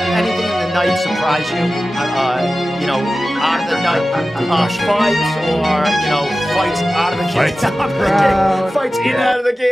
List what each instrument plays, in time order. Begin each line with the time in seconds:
Already playing: viola section C#5
0.01 double bass section F2, cello section F3, violin section F4 F5
0.22 double bass section F#2, cello section F#3, violin section F#4 F#5, viola section D#5
0.66 viola section C#5
0.86 double bass section F#2, cello section F#3, violin section F#4 F#5
1.07 double bass section B1, cello section G#3, violin section D#4 F#4 G#5, viola section B4
1.28 cello section D#3, violin section D#5
1.49 cello section F3, violin section F4 G#4 F5, viola section G#4
1.71 cello section F#3, violin section F#5
1.91 cello section G#3, violin section D#4 G#5, viola section F#4
2.14 cello section F#3, violin section F#5
2.36 double bass section C#2, cello section F3, violin section C#4 G#4 F5, viola section F4
2.81 cello section F#3, violin section F#5
2.92 cello section G#3, violin section G#5
3.03 cello section A#3, violin section A#5
3.15 cello section B3, violin section B5
3.25 cello section C#4, violin section C#6
3.37 cello section B3, violin section B5
3.47 cello section A#3, violin section A#5
3.59 cello section G#3, violin section G#5
3.69 double bass section A#1, cello section F#3, violin section C#4 A#4 F#5, viola section A#4
3.91 cello section C#3, violin section C#4 A#4 C#5
4.14 double bass section A#1, cello section D#3, violin section C#4 A#4 D#5, viola section F#4
4.35 cello section F3, violin section C#4 A#4 F5
4.56 double bass section A#1, cello section F#3, violin section C#4 A#4 F#5, viola section A#4
4.79 cello section G#3, violin section C#4 A#4 G#5
5.00 double bass section D#2, cello section A#3, violin section F#4 A#4 A#5
5.21 cello section D#3, violin section F#4 A#4 D#5
5.42 double bass section D#2, cello section F3, violin section F#4 A#4 F5, viola section G#4
5.63 cello section F#3, violin section F#4 A#4 F#5
5.85 double bass section D#2, cello section G#3, viola section F#4, violin section F#4 A#4 G#5
6.06 cello section F#3, violin section F#4 A#4 F#5
6.27 double bass section G#1, cello section G#3, violin section F#4 B4 G#5, viola section B4
6.48 cello section D#3, violin section F#4 B4 D#5
6.69 double bass section G#1, cello section F3, violin section F#4 B4 F5, viola section G#4
6.91 cello section F#3, violin section F#4 B4 F#5
7.12 double bass section G#1, cello section F3, violin section F#4 B4 F5
7.34 cello section D#3, violin section F#4 B4 D#5
7.56 double bass section C#2, cello section C#3, violin section F#4 A#4 C#5, viola section A#4
7.79 violin section F#4 A#4
8.01 double bass section C#2, violin section A#4
8.23 violin section F4
8.46 double bass section C#2, violin section F#4
8.67 violin section G#4
8.90 double bass section A#1, cello section A#2, violin section A#4, viola section A#4
9.13 double bass section C#2, cello section C#3, violin section C#5, viola section C#5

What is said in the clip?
Anything in the night surprise you? Uh, uh you know, out of the night, uh, fights or you know, fights out of the cage, Fights out of the crowd. cage, in and Yeah. out of the